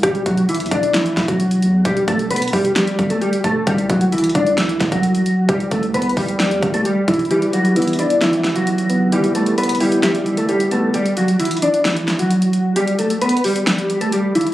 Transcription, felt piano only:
X:1
M:4/4
L:1/8
Q:1/4=132
K:Em
V:1 name="Felt piano"
z8 | z8 | z8 | z8 |
E, G, B, E e E,2 B, | E, G, B, E e E, G, B, | z8 | z8 |]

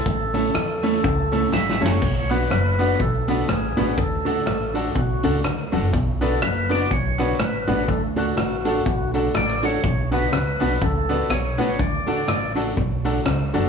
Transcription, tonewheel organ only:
X:1
M:4/4
L:1/8
Q:"Swing" 1/4=123
K:Bdor
V:1 name="Tonewheel organ"
A6 e c- | c B3 A A G2 | A4 F2 z2 | z A B d c2 B2 |
A F4 z d c- | c B3 A2 c2 | d3 z4 z |]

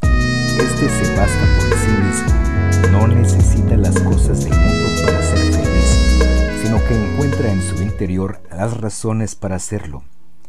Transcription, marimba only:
X:1
M:4/4
L:1/16
Q:"Swing 16ths" 1/4=107
K:C#m
V:1 name="Marimba"
z16 | z16 | B, G G B d d D e B G B, D d d D e | B G B, C c E B, G B E G c B, B B E |]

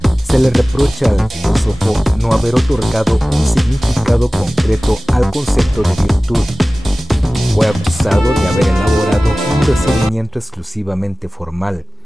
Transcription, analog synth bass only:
X:1
M:4/4
L:1/16
Q:"Swing 16ths" 1/4=119
K:Aphr
V:1 name="Analog synth bass" clef=bass
A,,, z A,,, z3 A,,, z A,,, A,, z A,,,2 z G,, G,,, | A,,, z A,,, z3 A,,, z E,, D,,2 A,,, z2 A,,, A,,, | G,,, z G,,, z3 G,,, z G,,, G,, z G,,,2 z F,, F,,, | G,,, z G,,, z3 G,,, z D,, =B,,,2 G,,, z4 |
D,, z D,, z3 D,, z D,, D,,, z D,,2 z C,, C,, |]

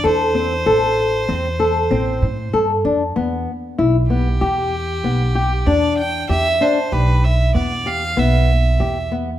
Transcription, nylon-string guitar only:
X:1
M:5/4
L:1/8
Q:1/4=96
K:Ephr
V:1 name="Nylon-string guitar"
A C A2 C A C2 A D | B,2 E B, G2 B, G D2 | G D G2 B, G B,2 G B, |]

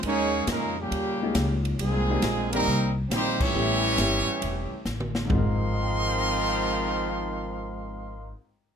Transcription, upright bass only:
X:1
M:4/4
L:1/8
Q:"Swing" 1/4=137
K:Ab
V:1 name="Upright bass" clef=bass
E,,2 F,,2 E,,2 D,,2 | C,,2 B,,,2 C,,2 B,,,2 | =A,,,2 G,,, z =E,,, z A,,,2 | A,,,8- |
A,,,8 |]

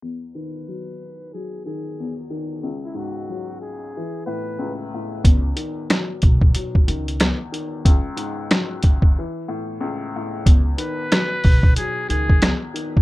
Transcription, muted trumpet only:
X:1
M:4/4
L:1/16
Q:"Swing 16ths" 1/4=92
K:C#m
V:1 name="Muted trumpet"
z2 B6 G2 G3 z3 | z E F4 G4 B3 z3 | z16 | z16 |
z2 B6 G2 G3 z3 |]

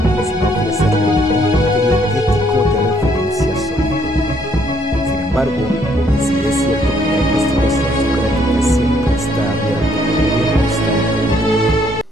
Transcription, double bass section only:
X:1
M:6/8
L:1/16
Q:3/8=80
K:C#m
V:1 name="Double bass section" clef=bass
G,,, z3 G,,, z G,,, z G,,, z G,,, z | G,,, z3 G,,, z G,,, z G,,, z G,,, z | C,, z3 C,, z C,, z C,, z C,, z | C,, z3 C,, z C,, z C,, z C,, z |
C,,12- | C,,12 | A,,,12- | A,,,12 |]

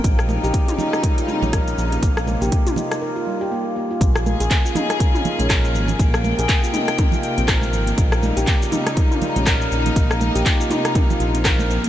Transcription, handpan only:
X:1
M:4/4
L:1/16
Q:"Swing 16ths" 1/4=121
K:Bbdor
V:1 name="Handpan"
B, z B G z F E z B F z D B z F, B, | B, z B G z F E z B F G, G B, z B, F | B, z B A z F E z B F z D B z F, B, | B, z B A z F E z B F z C B z F, B, |
B, z B G z F E z B F z D B z F, B, | B, z B G z F E z B F z C B z F, B, |]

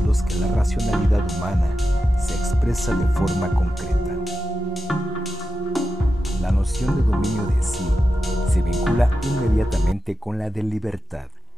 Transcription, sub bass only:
X:1
M:4/4
L:1/16
Q:"Swing 16ths" 1/4=121
K:Ebm
V:1 name="Sub bass" clef=bass
E,,,6- E,,, z B,,, z3 E,,, z G,,, z | E,,,6- E,,, z8 A,,, | z16 | E,,,6- E,,, z8 A,,, |
E,,,6- E,,, z B,,, z3 E,,, z G,,, z |]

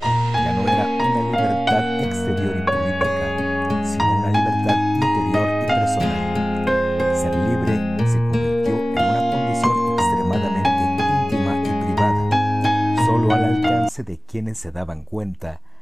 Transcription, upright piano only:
X:1
M:6/8
L:1/8
Q:3/8=60
K:Bbm
V:1 name="Upright piano"
b a a b f g- | g2 d d2 z | b a a b e f- | f2 c c2 z |
z3 f2 c' | b2 a a2 z | b a a b g f |]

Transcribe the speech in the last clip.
Ya no era una libertad exterior y política, sino una libertad interior y personal. Ser libre se convirtió en una condición extremadamente íntima y privada, sólo al alcance de quienes se daban cuenta